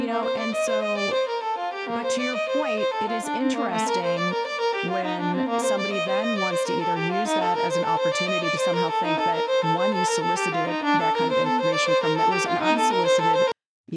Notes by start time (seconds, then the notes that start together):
0.09 A#3
0.25 C5
0.39 D5
0.54 D#5
0.69 C5
0.83 D#5
0.98 D5
1.14 C5
1.29 A#4
1.43 A4
1.58 F4
1.74 G4
1.89 A#3
2.05 C5
2.20 D5
2.36 D#5
2.49 C5
2.65 D#5
2.79 C5
2.94 A4
3.09 F4
3.25 D4
3.41 C4
3.56 A#3
3.72 A3
3.89 A#4
4.04 C5
4.19 D5
4.33 A#4
4.47 D5
4.61 A#4
4.75 G4
4.90 F4
5.05 D#4
5.20 D4
5.35 C4
5.49 A#3
5.64 C5
5.79 D5
5.93 D#5
6.09 C5
6.24 D#5
6.38 D5
6.53 C5
6.67 A#4
6.82 A4
6.97 G4
7.12 F4
7.28 D#4
7.43 A4
7.56 A#4
7.72 C5
7.85 A4
7.99 C5
8.14 D5
8.29 D#5
8.44 D5
8.59 C5
8.75 A#4
8.90 A4
9.05 D#4
9.20 A4
9.35 A#4
9.49 C5
9.64 A4
9.79 C5
9.94 A4
10.10 A#4
10.23 A4
10.37 G4
10.55 F4
10.69 D#4
10.84 D4
11.01 A4
11.16 A#4
11.32 C5
11.47 A4
11.61 C5
11.74 D5
11.88 C5
12.04 A#4
12.17 A4
12.33 G4
12.48 F4
12.62 D#4
12.79 A4
12.93 A#4
13.06 C5
13.21 A4
13.36 C5